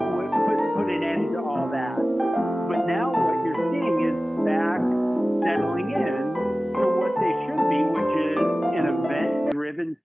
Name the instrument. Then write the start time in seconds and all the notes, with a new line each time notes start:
grand piano
Already playing: G1 G4 G5
0.32 E3 A3 C4 D4 A5
0.37 A4
0.58 A#4 A#5
0.75 G2
1.15 G3 A3 A#3 F4
1.55 C2
1.96 A#3 C4 C#4 E4
2.20 G4 G5
2.34 F2 A3 F4 F5
2.74 F3 A3 E4 F4 F5
3.14 C2 A4 A5
3.54 F3 A3 E4 B4 B5
3.82 C5 C6
3.96 E2
4.36 G#3 C4 D4 E4
4.76 B1 B2
5.15 G#3 C4 D4 E4
5.42 G#4 G#5
5.55 A1 G4 G5
5.95 G3 A3 C4 G4 G5
6.35 E1 B4 B5
6.75 G3 A3 C4 C5 C6
7.01 B4 B5
7.16 D2 A4 A5
7.56 F3 C4 D4 A4 A5
7.96 G2 C5 C6
8.36 F3 G3 A3 B3 E4 D5 D6
8.62 F4 F5
8.78 C2 E3
9.04 E4 E5
9.19 A3 C4 D4 E4
9.46 D4 D5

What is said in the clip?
w- put put an end to all that. But now what you're seeing is back settling in to what they should be, which is an event-driven